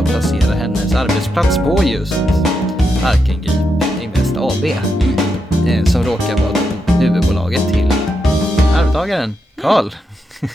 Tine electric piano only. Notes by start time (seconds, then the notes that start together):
Already playing: F#3 A#3 C#4 D#4
0.24 F#3 A#3 C#4 G#4
0.42 F#3 B3 D#4 A#4
1.43 F#3 B3 C#4 A#4
2.11 F#3 B3 D#4 A#4
2.46 A#5
2.79 F#5
3.47 G3 A#3 D4 D#4
4.15 G3 A#3 D4 F4
4.83 G3 A#3 D4 F4
5.51 G3 A#3 D4 F4
6.19 G#3 C4 D#4 G4
6.88 G#3 C4 D#4 G4
7.55 G#3 C4 D#4 F4
7.90 F5
8.07 G5
8.24 G#3 C4 D#4 G4 D#5
8.58 A#3 D4 D#4 G4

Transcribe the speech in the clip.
att placera hennes arbetsplats på just Arkengrip Invest AB. Mm. Eh, som råkar vara då huvudbolaget till arvtagaren, Karl.